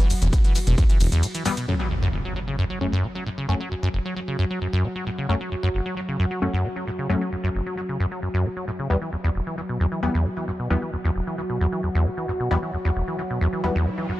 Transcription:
Already playing: synth drone F#3 F#4
0.10 acid bass E2, open hi-hat, ride, shaker
0.22 detuned saw bass E1, acid bass E2, closed hi-hat, ride, shaker
0.33 acid bass E1, kick, closed hi-hat, ride, shaker
0.44 acid bass E3, closed hi-hat, ride, shaker
0.55 acid bass E3, open hi-hat, ride, shaker
0.67 detuned saw bass E1, acid bass B2, closed hi-hat, ride, shaker
0.78 acid bass E2, kick, closed hi-hat, ride, shaker
0.90 acid bass E3, closed hi-hat, ride, shaker
1.01 detuned saw bass E1, acid bass E2, open hi-hat, ride, shaker
1.12 acid bass E2, closed hi-hat, ride, shaker
1.23 acid bass B2, closed hi-hat, ride, shaker
1.35 acid bass E3, closed hi-hat, ride, shaker
1.46 acid bass G2, supersaw synth E3 G3 B3, open hi-hat, ride, shaker
1.57 acid bass B2, closed hi-hat, ride, shaker
1.68 acid bass F#2, supersaw synth F#3 A3 C#4, synth drone F#3 F#4, impact
1.80 acid bass F#3
1.91 acid bass F#2
2.02 acid bass F#2
2.13 acid bass F#1
2.25 acid bass F#3
2.36 acid bass F#3
2.47 acid bass C#3
2.58 acid bass F#2
2.70 acid bass F#3
2.81 acid bass F#2, supersaw synth F#3 A3 C#4
2.92 acid bass F#2
3.04 acid bass C#3
3.15 acid bass F#3
3.26 acid bass A2
3.38 acid bass C#3
3.49 acid bass F#2, supersaw synth F#3 A3 C#4
3.60 acid bass F#3
3.71 acid bass F#2
3.83 acid bass F#2
3.94 acid bass F#1
4.05 acid bass F#3
4.16 acid bass F#3
4.28 acid bass C#3
4.39 acid bass F#2
4.50 acid bass F#3
4.61 acid bass F#2
4.73 acid bass F#2
4.84 acid bass C#3
4.95 acid bass F#3
5.06 acid bass A2
5.18 acid bass C#3
5.29 acid bass F#2, supersaw synth F#3 A3 C#4
5.41 acid bass F#3
5.52 acid bass F#2
5.63 acid bass F#2
5.74 acid bass F#1
5.86 acid bass F#3
5.97 acid bass F#3
6.08 acid bass C#3
6.19 acid bass F#2
6.31 acid bass F#3
6.42 acid bass F#2, supersaw synth F#3 A3 C#4
6.53 acid bass F#2
6.64 acid bass C#3
6.76 acid bass F#3
6.87 acid bass A2
6.99 acid bass C#3
7.10 acid bass F#2, supersaw synth F#3 A3 C#4
7.21 acid bass F#3
7.32 acid bass F#2
7.44 acid bass F#2
7.55 acid bass F#1
7.66 acid bass F#3
7.77 acid bass F#3
7.89 acid bass C#3
8.00 acid bass F#2
8.11 acid bass F#3
8.22 acid bass F#2
8.34 acid bass F#2
8.45 acid bass C#3
8.56 acid bass F#3
8.67 acid bass A2
8.79 acid bass C#3
8.90 acid bass E2, supersaw synth E3 G3 B3
9.02 acid bass E3
9.13 acid bass E2
9.24 acid bass E2
9.35 acid bass E1
9.47 acid bass E3
9.58 acid bass E3
9.69 acid bass B2
9.80 acid bass E2
9.92 acid bass E3
10.03 acid bass E2, supersaw synth E3 G3 B3
10.14 acid bass E2
10.25 acid bass B2
10.37 acid bass E3
10.48 acid bass G2
10.59 acid bass B2
10.70 acid bass E2, supersaw synth E3 G3 B3
10.82 acid bass E3
10.93 acid bass E2
11.05 acid bass E2
11.16 acid bass E1
11.27 acid bass E3
11.38 acid bass E3
11.50 acid bass B2
11.61 acid bass E2
11.72 acid bass E3
11.83 acid bass E2
11.95 acid bass E2
12.06 acid bass B2
12.17 acid bass E3
12.28 acid bass G2
12.40 acid bass B2
12.51 acid bass E2, supersaw synth E3 G3 B3, riser
12.62 acid bass E3
12.73 acid bass E2
12.85 acid bass E2
12.96 acid bass E1
13.08 acid bass E3
13.19 acid bass E3
13.30 acid bass B2
13.41 acid bass E2
13.53 acid bass E3
13.64 acid bass E2, supersaw synth E3 G3 B3
13.75 acid bass E2
13.86 acid bass B2
13.98 acid bass E3
14.09 acid bass G2

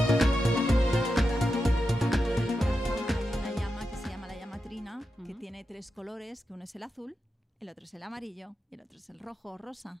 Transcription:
Already playing: string machine C#4 A#4 F5 A#5, violin section D#5
0.09 electric grand piano A#2 F3 A#3 C#4 A#4, analog synth bass A#2, synth arpeggio sound C#4, closed hi-hat
0.21 analog synth bass A#1, electric grand piano A#2 F3 A#3 C#4 A#4, synth arpeggio sound C#4, violin section C#5, kick, snare, clap, closed hi-hat
0.33 synth arpeggio sound C#5, closed hi-hat
0.45 analog synth bass A#2, synth arpeggio sound A#3, closed hi-hat
0.57 synth arpeggio sound A#3, closed hi-hat
0.69 analog synth bass A#1, electric grand piano A#2 F3 A#3 C#4 A#4, synth arpeggio sound A#3, violin section C5, kick, closed hi-hat
0.81 synth arpeggio sound A#5
0.93 analog synth bass A#2, synth arpeggio sound F4, closed hi-hat
1.05 synth arpeggio sound A#5, closed hi-hat
1.17 analog synth bass A#1, synth arpeggio sound A#3, violin section A#4, kick, snare, clap, closed hi-hat
1.29 synth arpeggio sound C#5, closed hi-hat
1.41 electric grand piano A#2 F3 A#3 C#4 A#4, analog synth bass A#2, synth arpeggio sound F5, closed hi-hat
1.53 synth arpeggio sound A#3, closed hi-hat
1.65 analog synth bass A#1, synth arpeggio sound A#3, kick, closed hi-hat
1.77 synth arpeggio sound A#5
1.89 analog synth bass A#2, synth arpeggio sound F4, closed hi-hat
2.01 analog synth bass A#2, electric grand piano A#2 F3 A#3 C#4 A#4, synth arpeggio sound C#4, closed hi-hat
2.13 analog synth bass A#1, electric grand piano A#2 F3 A#3 C#4 A#4, synth arpeggio sound C#4, violin section A#4, kick, snare, clap, closed hi-hat
2.25 synth arpeggio sound C#5, closed hi-hat
2.37 analog synth bass A#2, synth arpeggio sound A#3, closed hi-hat
2.49 synth arpeggio sound A#3, closed hi-hat
2.61 analog synth bass F2, synth arpeggio sound G#3, electric grand piano G#3 C4 F4 C5, string machine G#4 C5 C6, violin section C5, kick, closed hi-hat
2.73 synth arpeggio sound G#5
2.85 analog synth bass F1, synth arpeggio sound F4, closed hi-hat
2.97 synth arpeggio sound G#5, snare, closed hi-hat
3.09 analog synth bass F2, synth arpeggio sound G#3, violin section A#4, kick, snare, clap, closed hi-hat
3.21 synth arpeggio sound C5, closed hi-hat
3.33 analog synth bass F1, electric grand piano G#3 C4 F4 C5, violin section G#4, synth arpeggio sound F5, closed hi-hat
3.45 synth arpeggio sound G#3, closed hi-hat
3.57 analog synth bass F2, synth arpeggio sound G#3, kick, closed hi-hat
3.69 synth arpeggio sound G#5
3.81 analog synth bass F1, synth arpeggio sound F4, closed hi-hat
3.93 analog synth bass F1, electric grand piano G#3 C4 F4 C5, synth arpeggio sound C4, closed hi-hat
4.05 analog synth bass F2, electric grand piano G#3 C4 F4 C5, synth arpeggio sound C4, kick, snare, clap, closed hi-hat
4.17 synth arpeggio sound C5, closed hi-hat
4.29 analog synth bass F1, synth arpeggio sound G#3, closed hi-hat
4.41 synth arpeggio sound G#3, closed hi-hat
4.53 analog synth bass F2, electric grand piano G#3 C4 F4 C5, synth arpeggio sound G#3, string machine D#5, kick, closed hi-hat
4.65 synth arpeggio sound G#5, closed hi-hat
4.77 analog synth bass F1, synth arpeggio sound F4, closed hi-hat
4.89 synth arpeggio sound G#5, closed hi-hat
5.01 analog synth bass F2, synth arpeggio sound G#3, kick, snare, clap, closed hi-hat
5.13 synth arpeggio sound C5, closed hi-hat
5.25 analog synth bass F1, electric grand piano G#3 C4 F4 C5, synth arpeggio sound F5, closed hi-hat
5.37 synth arpeggio sound G#3, closed hi-hat
5.49 analog synth bass F2, synth arpeggio sound G#3, kick, closed hi-hat
5.61 synth arpeggio sound G#5, closed hi-hat
5.73 analog synth bass F1, synth arpeggio sound G#3, closed hi-hat
5.85 analog synth bass F1, synth arpeggio sound G#3, closed hi-hat
5.97 analog synth bass F2, synth arpeggio sound F5, kick, snare, clap, closed hi-hat
6.09 synth arpeggio sound G#3, closed hi-hat
6.21 analog synth bass F1, synth arpeggio sound C5, closed hi-hat
6.33 synth arpeggio sound F4, closed hi-hat

